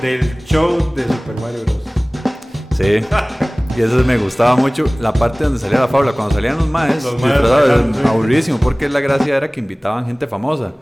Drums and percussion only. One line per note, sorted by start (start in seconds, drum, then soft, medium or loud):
0.10 closed hi-hat soft
0.22 kick medium
0.22 closed hi-hat medium
0.22 muted conga soft
0.22 high conga medium
0.39 closed hi-hat soft
0.51 kick medium
0.51 closed hi-hat loud
0.51 high conga medium
0.51 low conga medium
0.68 snare soft
0.68 closed hi-hat soft
0.79 kick medium
0.79 closed hi-hat medium
0.79 high conga soft
0.97 snare soft
0.97 closed hi-hat medium
1.08 snare medium
1.08 high conga medium
1.26 high conga medium
1.37 open hi-hat medium
1.37 muted conga soft
1.37 low conga medium
1.57 closed hi-hat medium
1.67 kick loud
1.67 closed hi-hat medium
1.85 snare soft
1.85 closed hi-hat soft
1.96 kick loud
1.96 closed hi-hat medium
1.96 muted conga soft
2.14 snare soft
2.14 closed hi-hat medium
2.14 high conga medium
2.24 snare loud
2.24 muted conga soft
2.42 closed hi-hat soft
2.54 closed hi-hat medium
2.54 muted conga soft
2.54 high conga medium
2.71 kick loud
2.71 closed hi-hat soft
2.83 closed hi-hat medium
2.83 high conga medium
2.83 low conga medium
3.01 snare soft
3.01 closed hi-hat soft
3.11 kick medium
3.11 closed hi-hat medium
3.11 muted conga soft
3.11 high conga soft
3.29 snare soft
3.29 closed hi-hat medium
3.40 snare medium
3.40 high conga medium
3.58 kick medium
3.58 high conga medium
3.70 snare soft
3.70 open hi-hat medium
3.70 muted conga soft
3.70 low conga medium
3.88 snare soft
3.88 closed hi-hat medium
3.98 kick loud
3.98 crash loud
3.98 muted conga soft
3.98 low conga medium
4.17 snare soft
4.17 closed hi-hat soft
4.28 closed hi-hat medium
4.28 muted conga soft
4.45 snare soft
4.45 closed hi-hat medium
4.45 high conga medium
4.56 snare loud
4.56 muted conga soft
4.75 closed hi-hat soft
4.85 kick loud
4.85 closed hi-hat medium
4.85 muted conga soft
4.85 high conga medium
5.04 closed hi-hat soft
5.15 kick medium
5.15 closed hi-hat loud
5.15 muted conga soft
5.15 high conga medium
5.15 low conga medium
5.33 snare soft
5.33 closed hi-hat soft
5.44 kick medium
5.44 closed hi-hat medium
5.62 snare soft
5.62 closed hi-hat medium
5.72 snare loud
5.72 muted conga soft
5.72 high conga medium
5.90 high conga medium
6.02 open hi-hat medium
6.02 low conga medium
6.20 closed hi-hat medium
6.30 kick loud
6.30 closed hi-hat medium
6.30 low conga medium
6.49 snare soft
6.49 closed hi-hat soft
6.60 kick loud
6.60 closed hi-hat medium
6.60 muted conga soft
6.77 snare soft
6.77 closed hi-hat medium
6.77 high conga medium
6.89 snare loud
7.06 closed hi-hat soft
7.17 closed hi-hat medium
7.17 muted conga soft
7.17 high conga medium
7.35 kick medium
7.35 closed hi-hat soft
7.47 closed hi-hat loud
7.47 muted conga soft
7.47 high conga medium
7.47 low conga medium
7.64 snare soft
7.64 closed hi-hat soft
7.75 kick medium
7.75 closed hi-hat medium
7.75 muted conga soft
7.93 snare soft
7.93 closed hi-hat medium
8.04 snare loud
8.04 muted conga soft
8.04 high conga medium
8.21 closed hi-hat soft
8.21 high conga medium
8.33 snare soft
8.33 open hi-hat medium
8.33 muted conga soft
8.33 low conga medium
8.51 snare soft
8.51 closed hi-hat medium
8.62 kick loud
8.62 closed hi-hat medium
8.62 muted conga soft
8.62 low conga medium
8.80 snare soft
8.80 closed hi-hat soft
8.91 closed hi-hat medium
9.08 snare soft
9.08 closed hi-hat medium
9.08 high conga medium
9.19 snare loud
9.19 muted conga soft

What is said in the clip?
del show de Super Mario Bros? Sí. Y eso me gustaba mucho. La parte donde salía la fábula, cuando salían los maes, Los maes bailando, sí. aburridísimo, porque la gracia era que invitaban gente famosa.